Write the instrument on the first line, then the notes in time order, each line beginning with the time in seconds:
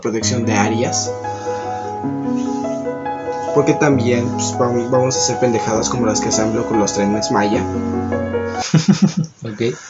upright piano
0.21 G#2
0.43 B3
0.64 G#4
0.85 F#5
1.06 B4
1.24 G#5
1.46 B4
1.64 F#5
1.84 G#4
2.03 C#3
2.24 B3
2.45 G#4
2.64 E5
2.85 B4
3.05 G#5
3.26 B4
3.48 E5
3.69 G#4
3.92 G#2
4.12 B3
4.33 G#4
4.53 F#5
4.73 B4
4.94 G#5
5.14 B4
5.33 F#5
5.54 G#4
5.74 C#2
5.94 B3
6.14 G#4
6.33 E5
6.54 B4
6.74 G#5
6.95 B4
7.14 E5
7.34 G#4
7.53 F#2
7.74 A#3
7.93 F#4
8.12 C#5
8.33 A#4
8.55 F#5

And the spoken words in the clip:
Protección de áreas. Porque también pues, vam- vamos a hacer pendejadas como las que se han con los trenes Maya. Ok.